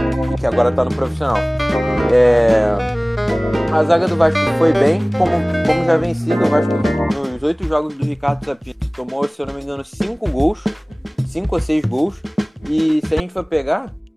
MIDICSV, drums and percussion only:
0, 0, Header, 1, 2, 480
1, 0, Start_track
1, 0, Tempo, 395257
1, 633, Time_signature, 4, 2, 24, 8
1, 16031, End_track
2, 0, Start_track
2, 0, Title_t, "Drums"
2, 144, Note_on_c, 9, 44, 57
2, 144, Note_on_c, 9, 51, 72
2, 265, Note_off_c, 9, 44, 0
2, 265, Note_off_c, 9, 51, 0
2, 453, Note_on_c, 9, 51, 52
2, 574, Note_off_c, 9, 51, 0
2, 624, Note_on_c, 9, 51, 53
2, 625, Note_on_c, 9, 36, 24
2, 745, Note_off_c, 9, 51, 0
2, 746, Note_off_c, 9, 36, 0
2, 1097, Note_on_c, 9, 44, 63
2, 1097, Note_on_c, 9, 51, 77
2, 1099, Note_on_c, 9, 38, 59
2, 1104, Note_on_c, 9, 36, 22
2, 1218, Note_off_c, 9, 44, 0
2, 1218, Note_off_c, 9, 51, 0
2, 1220, Note_off_c, 9, 38, 0
2, 1226, Note_off_c, 9, 36, 0
2, 1415, Note_on_c, 9, 51, 43
2, 1537, Note_off_c, 9, 51, 0
2, 1576, Note_on_c, 9, 51, 52
2, 1583, Note_on_c, 9, 36, 19
2, 1698, Note_off_c, 9, 51, 0
2, 1705, Note_off_c, 9, 36, 0
2, 2054, Note_on_c, 9, 44, 57
2, 2054, Note_on_c, 9, 51, 66
2, 2056, Note_on_c, 9, 38, 65
2, 2063, Note_on_c, 9, 36, 23
2, 2175, Note_off_c, 9, 44, 0
2, 2175, Note_off_c, 9, 51, 0
2, 2178, Note_off_c, 9, 38, 0
2, 2184, Note_off_c, 9, 36, 0
2, 2375, Note_on_c, 9, 36, 50
2, 2496, Note_off_c, 9, 36, 0
2, 2542, Note_on_c, 9, 51, 54
2, 2545, Note_on_c, 9, 36, 19
2, 2663, Note_off_c, 9, 51, 0
2, 2666, Note_off_c, 9, 36, 0
2, 3015, Note_on_c, 9, 44, 56
2, 3015, Note_on_c, 9, 51, 68
2, 3018, Note_on_c, 9, 38, 67
2, 3023, Note_on_c, 9, 36, 19
2, 3137, Note_off_c, 9, 44, 0
2, 3137, Note_off_c, 9, 51, 0
2, 3139, Note_off_c, 9, 38, 0
2, 3144, Note_off_c, 9, 36, 0
2, 3505, Note_on_c, 9, 36, 22
2, 3505, Note_on_c, 9, 51, 60
2, 3626, Note_off_c, 9, 36, 0
2, 3627, Note_off_c, 9, 51, 0
2, 3979, Note_on_c, 9, 44, 49
2, 3979, Note_on_c, 9, 51, 66
2, 3981, Note_on_c, 9, 36, 25
2, 3981, Note_on_c, 9, 38, 66
2, 4100, Note_off_c, 9, 44, 0
2, 4100, Note_off_c, 9, 51, 0
2, 4102, Note_off_c, 9, 36, 0
2, 4103, Note_off_c, 9, 38, 0
2, 4291, Note_on_c, 9, 51, 45
2, 4294, Note_on_c, 9, 38, 41
2, 4413, Note_off_c, 9, 51, 0
2, 4415, Note_off_c, 9, 38, 0
2, 4461, Note_on_c, 9, 36, 23
2, 4463, Note_on_c, 9, 51, 59
2, 4583, Note_off_c, 9, 36, 0
2, 4584, Note_off_c, 9, 51, 0
2, 4940, Note_on_c, 9, 36, 19
2, 4941, Note_on_c, 9, 44, 62
2, 4941, Note_on_c, 9, 51, 73
2, 4943, Note_on_c, 9, 38, 66
2, 5061, Note_off_c, 9, 36, 0
2, 5062, Note_off_c, 9, 44, 0
2, 5062, Note_off_c, 9, 51, 0
2, 5064, Note_off_c, 9, 38, 0
2, 5255, Note_on_c, 9, 51, 37
2, 5376, Note_off_c, 9, 51, 0
2, 5420, Note_on_c, 9, 36, 20
2, 5429, Note_on_c, 9, 51, 62
2, 5541, Note_off_c, 9, 36, 0
2, 5550, Note_off_c, 9, 51, 0
2, 5898, Note_on_c, 9, 36, 22
2, 5902, Note_on_c, 9, 44, 61
2, 5902, Note_on_c, 9, 51, 66
2, 5904, Note_on_c, 9, 38, 69
2, 6020, Note_off_c, 9, 36, 0
2, 6023, Note_off_c, 9, 44, 0
2, 6023, Note_off_c, 9, 51, 0
2, 6026, Note_off_c, 9, 38, 0
2, 6216, Note_on_c, 9, 51, 51
2, 6337, Note_off_c, 9, 51, 0
2, 6378, Note_on_c, 9, 36, 27
2, 6382, Note_on_c, 9, 51, 68
2, 6499, Note_off_c, 9, 36, 0
2, 6504, Note_off_c, 9, 51, 0
2, 6858, Note_on_c, 9, 36, 24
2, 6858, Note_on_c, 9, 44, 50
2, 6858, Note_on_c, 9, 51, 70
2, 6860, Note_on_c, 9, 38, 75
2, 6979, Note_off_c, 9, 44, 0
2, 6979, Note_off_c, 9, 51, 0
2, 6980, Note_off_c, 9, 36, 0
2, 6981, Note_off_c, 9, 38, 0
2, 7174, Note_on_c, 9, 51, 43
2, 7296, Note_off_c, 9, 51, 0
2, 7339, Note_on_c, 9, 51, 57
2, 7340, Note_on_c, 9, 36, 20
2, 7460, Note_off_c, 9, 51, 0
2, 7462, Note_off_c, 9, 36, 0
2, 7823, Note_on_c, 9, 44, 57
2, 7823, Note_on_c, 9, 51, 66
2, 7824, Note_on_c, 9, 36, 16
2, 7825, Note_on_c, 9, 38, 75
2, 7944, Note_off_c, 9, 44, 0
2, 7944, Note_off_c, 9, 51, 0
2, 7945, Note_off_c, 9, 36, 0
2, 7946, Note_off_c, 9, 38, 0
2, 8142, Note_on_c, 9, 51, 46
2, 8263, Note_off_c, 9, 51, 0
2, 8309, Note_on_c, 9, 38, 94
2, 8430, Note_off_c, 9, 38, 0
2, 8620, Note_on_c, 9, 38, 99
2, 8741, Note_off_c, 9, 38, 0
2, 8783, Note_on_c, 9, 44, 59
2, 8785, Note_on_c, 9, 38, 44
2, 8904, Note_off_c, 9, 44, 0
2, 8907, Note_off_c, 9, 38, 0
2, 9266, Note_on_c, 9, 36, 74
2, 9387, Note_off_c, 9, 36, 0
2, 9580, Note_on_c, 9, 38, 29
2, 9701, Note_off_c, 9, 38, 0
2, 9738, Note_on_c, 9, 44, 51
2, 9740, Note_on_c, 9, 48, 98
2, 9859, Note_off_c, 9, 44, 0
2, 9862, Note_off_c, 9, 48, 0
2, 10055, Note_on_c, 9, 48, 93
2, 10177, Note_off_c, 9, 48, 0
2, 10225, Note_on_c, 9, 38, 38
2, 10346, Note_off_c, 9, 38, 0
2, 10707, Note_on_c, 9, 36, 81
2, 10707, Note_on_c, 9, 44, 56
2, 10828, Note_off_c, 9, 36, 0
2, 10828, Note_off_c, 9, 44, 0
2, 11023, Note_on_c, 9, 38, 35
2, 11145, Note_off_c, 9, 38, 0
2, 11195, Note_on_c, 9, 38, 52
2, 11316, Note_off_c, 9, 38, 0
2, 11505, Note_on_c, 9, 38, 35
2, 11626, Note_off_c, 9, 38, 0
2, 11663, Note_on_c, 9, 44, 57
2, 11784, Note_off_c, 9, 44, 0
2, 12148, Note_on_c, 9, 38, 93
2, 12269, Note_off_c, 9, 38, 0
2, 12459, Note_on_c, 9, 36, 84
2, 12580, Note_off_c, 9, 36, 0
2, 12627, Note_on_c, 9, 36, 79
2, 12628, Note_on_c, 9, 44, 54
2, 12748, Note_off_c, 9, 36, 0
2, 12749, Note_off_c, 9, 44, 0
2, 12942, Note_on_c, 9, 38, 84
2, 13064, Note_off_c, 9, 38, 0
2, 13416, Note_on_c, 9, 38, 38
2, 13538, Note_off_c, 9, 38, 0
2, 13579, Note_on_c, 9, 44, 61
2, 13581, Note_on_c, 9, 48, 93
2, 13700, Note_off_c, 9, 44, 0
2, 13703, Note_off_c, 9, 48, 0
2, 13898, Note_on_c, 9, 36, 84
2, 14019, Note_off_c, 9, 36, 0
2, 14068, Note_on_c, 9, 36, 79
2, 14189, Note_off_c, 9, 36, 0
2, 14376, Note_on_c, 9, 47, 101
2, 14498, Note_off_c, 9, 47, 0
2, 14546, Note_on_c, 9, 44, 61
2, 14668, Note_off_c, 9, 44, 0
2, 14869, Note_on_c, 9, 38, 45
2, 14990, Note_off_c, 9, 38, 0
2, 15035, Note_on_c, 9, 38, 95
2, 15156, Note_off_c, 9, 38, 0
2, 15356, Note_on_c, 9, 38, 34
2, 15477, Note_off_c, 9, 38, 0
2, 15518, Note_on_c, 9, 44, 55
2, 15521, Note_on_c, 9, 38, 55
2, 15640, Note_off_c, 9, 44, 0
2, 15642, Note_off_c, 9, 38, 0
2, 15826, Note_on_c, 9, 38, 58
2, 15947, Note_off_c, 9, 38, 0
2, 15990, Note_on_c, 9, 49, 77
2, 15991, Note_on_c, 9, 36, 68
2, 16031, Note_off_c, 9, 36, 0
2, 16031, Note_off_c, 9, 49, 0
2, 16031, End_track
0, 0, End_of_file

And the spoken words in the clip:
E que agora tá no profissional. É... A zaga do Vasco foi bem, como, como já vencido, o Vasco nos oito jogos do Ricardo Zapito tomou, se eu não me engano, cinco gols, cinco ou seis gols. E se a gente for pegar,